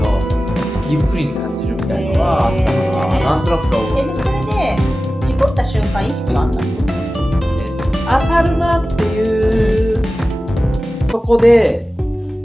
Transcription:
0.04 analog synth bass G1, tine electric piano F3 A3 B3 E4 G4, string section F3 A3 B3 E4, clean electric guitar B4, kick, closed hi-hat, tambourine, cowbell
0.21 closed hi-hat
0.30 kick, closed hi-hat, tambourine, cowbell
0.48 analog synth bass A1, closed hi-hat
0.56 snare, closed hi-hat, tambourine, cowbell
0.74 analog synth bass G1, closed hi-hat
0.83 open hi-hat
1.00 analog synth bass G1, kick, closed hi-hat
1.35 tine electric piano F3 A3 B3 E4 G4
2.14 analog synth bass C2, tine electric piano E3 C4 D4 B4, kick, closed hi-hat
2.32 closed hi-hat
2.41 snare, closed hi-hat
2.58 analog synth bass C2, kick, closed hi-hat
2.66 analog synth bass C3, tine electric piano E3 C4 D4 B4, clean electric guitar G4, snare, closed hi-hat
2.85 closed hi-hat
2.93 analog synth bass C3, closed hi-hat
3.11 analog synth bass C3, kick, closed hi-hat
3.20 analog synth bass C2, clean electric guitar B4, closed hi-hat
3.37 closed hi-hat
3.46 clean electric guitar B4, closed hi-hat
3.63 analog synth bass C2, kick, closed hi-hat
3.72 analog synth bass B1, clean electric guitar C5, snare, closed hi-hat
3.90 analog synth bass B1, kick, closed hi-hat
3.98 tine electric piano E3 C4 D4 B4, closed hi-hat
4.16 analog synth bass G1, closed hi-hat
4.24 analog synth bass C2, tine electric piano E3 C4 D4 C5, clean electric guitar C5, kick, closed hi-hat
4.42 closed hi-hat
4.51 kick, snare, closed hi-hat
4.69 analog synth bass C2, closed hi-hat
4.77 analog synth bass C3, tine electric piano E3 C4 D4 C5, snare, closed hi-hat
4.95 closed hi-hat
5.04 analog synth bass C3, closed hi-hat
5.22 analog synth bass C3, kick, closed hi-hat
5.31 analog synth bass C2, closed hi-hat
5.48 closed hi-hat
5.57 kick, closed hi-hat
5.74 analog synth bass C2, kick, closed hi-hat
5.83 analog synth bass B1, tine electric piano E5, snare, closed hi-hat
6.01 analog synth bass B1, closed hi-hat
6.09 tine electric piano E3 C4 D4 B4 A5, closed hi-hat
6.27 analog synth bass C2, closed hi-hat
6.35 analog synth bass F1, tine electric piano F3 C4 E4 A4, kick, closed hi-hat
6.53 closed hi-hat
6.62 snare, closed hi-hat
6.79 analog synth bass F1, kick, closed hi-hat
6.88 analog synth bass F2, tine electric piano F3 C4 E4 A4, clean electric guitar E5, snare, closed hi-hat
7.06 closed hi-hat
7.15 analog synth bass F2, clean electric guitar D5, closed hi-hat
7.32 analog synth bass F2, kick, closed hi-hat
7.41 analog synth bass F1, clean electric guitar C5, closed hi-hat
7.58 closed hi-hat
7.67 closed hi-hat
7.85 analog synth bass F1, kick, closed hi-hat
7.93 analog synth bass E1, clean electric guitar D5, snare, closed hi-hat
8.11 analog synth bass E1, kick, closed hi-hat
8.19 tine electric piano F3 C4 E4 A4, clean electric guitar E5, closed hi-hat
8.37 analog synth bass C2, closed hi-hat
8.46 analog synth bass F1, tine electric piano F3 C4 E4 G4, kick, closed hi-hat
8.53 tine electric piano A4
8.63 closed hi-hat
8.73 kick, closed hi-hat
8.90 analog synth bass F1, closed hi-hat
8.98 analog synth bass F2, tine electric piano F3 C4 E4 A4, snare, closed hi-hat
9.16 closed hi-hat
9.25 analog synth bass F2, closed hi-hat
9.43 analog synth bass F2, kick, closed hi-hat
9.52 analog synth bass F1, closed hi-hat
9.69 snare, closed hi-hat
9.78 kick, closed hi-hat
9.95 analog synth bass F1, kick, closed hi-hat
10.04 analog synth bass E1, tine electric piano A5, snare, closed hi-hat
10.22 analog synth bass E1, kick, closed hi-hat
10.30 tine electric piano F3 C4 E4 A4 E5, closed hi-hat
10.48 analog synth bass G1, closed hi-hat
10.56 analog synth bass C2, tine electric piano E3 C4 D4 B4, kick, closed hi-hat, cowbell
10.74 closed hi-hat
10.83 snare, closed hi-hat
11.00 analog synth bass C2, kick, closed hi-hat
11.09 analog synth bass C3, tine electric piano E3 C4 D4 B4, clean electric guitar B4, snare, closed hi-hat, cowbell

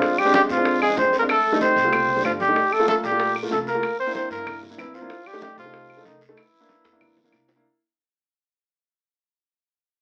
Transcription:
Already playing: trombone F3, grand piano G#3 C4 D4, trumpet F4
0.02 high bongo, high conga, long guiro
0.18 trombone G3, trumpet G4, high conga, claves
0.25 grand piano G#3 C4 D4
0.34 trombone G3, trumpet G4, high bongo, high conga, short guiro
0.49 upright bass F2, trombone F3, trumpet F4, high bongo, high conga, short guiro
0.57 grand piano G#3 C4 D4
0.65 high bongo, high conga, long guiro
0.81 trombone G#3, trumpet G#4, high bongo, high conga, claves
0.89 grand piano G#3 C4 D4
0.97 upright bass F2, trombone C4, trumpet C5, high bongo, low bongo, high conga, short guiro
1.13 high bongo, high conga, short guiro
1.19 grand piano G#3 C4 D4, trombone A#3, trumpet A#4
1.29 trombone A3, trumpet A4, high bongo, high conga, long guiro, claves
1.45 high conga
1.52 grand piano G3 A3 D#4
1.61 trombone C4, trumpet C5, high bongo, high conga, short guiro
1.76 upright bass C2, high bongo, short guiro
1.84 grand piano G3 A3 F4
1.93 high bongo, high conga, low conga, long guiro, claves
2.09 high bongo, high conga, low conga
2.16 grand piano G3 A3 D4
2.24 upright bass G1, trombone F3, trumpet F4, high bongo, low bongo, high conga, short guiro, claves
2.40 trombone G3, trumpet G4, high bongo, high conga, short guiro
2.48 grand piano G3 A3 D#4
2.56 high bongo, high conga, long guiro
2.72 trombone A3, trumpet A4, high conga, claves
2.80 grand piano A3 A#3 F4
2.88 trombone A3, trumpet A4, high bongo, high conga, short guiro
3.03 upright bass A#1, trombone G3, trumpet G4, high bongo, short guiro
3.11 grand piano A3 A#3 F4
3.20 high bongo, high conga, long guiro
3.36 high bongo, high conga, claves
3.43 grand piano A3 A#3 F4
3.51 upright bass C2, trombone A3, trumpet A4, high bongo, low bongo, high conga, short guiro
3.67 trombone A#3, trumpet A#4, high bongo, high conga, short guiro
3.75 grand piano A3 A#3 F4
3.83 high bongo, high conga, long guiro, claves
3.99 trombone C4, trumpet C5, high conga
4.06 grand piano A#3 D4 E4
4.15 trombone C4, trumpet C5, high bongo, high conga, short guiro
4.30 upright bass G2, trombone A#3, trumpet A#4, high bongo, high conga, short guiro
4.38 grand piano A#3 D4 E4
4.47 high bongo, high conga, low conga, long guiro, claves
4.63 high bongo, high conga, low conga
4.70 grand piano A#3 D4 E4
4.78 upright bass F2, trombone E3, trumpet E4, high bongo, low bongo, high conga, short guiro, claves
4.94 trombone F3, trumpet F4, high bongo, short guiro
5.02 grand piano A#3 D4 E4
5.10 high bongo, high conga, long guiro
5.26 trombone G3, trumpet G4, high conga, claves
5.33 grand piano A3 D#4 G4
5.42 trombone G3, trumpet G4, high bongo, high conga, short guiro
5.57 upright bass C2, trombone F3, trumpet F4, high bongo, high conga, short guiro
5.65 grand piano A3 D#4 G4
5.74 high bongo, high conga, long guiro
5.90 high bongo, high conga, claves
5.97 grand piano A3 D#4 A4
6.05 upright bass C2, trombone D#3, trumpet D#4, high bongo, low bongo, high conga, short guiro
6.21 high bongo, high conga, short guiro
6.29 grand piano A3 D#4 A4
6.37 trombone E3, trumpet E4, high bongo, high conga, long guiro, claves
6.53 high conga
6.60 grand piano A#3 D4 E4
6.69 high bongo, high conga, short guiro
6.84 upright bass E2, high bongo, high conga, short guiro
6.92 grand piano A#3 D4 E4
7.01 low bongo, high conga, low conga, long guiro, claves
7.17 low bongo, high conga, low conga
7.24 grand piano A#3 D4 E4
7.32 upright bass C2, low bongo, high conga, short guiro, claves
7.48 low bongo, short guiro
7.56 grand piano A#3 D4 E4

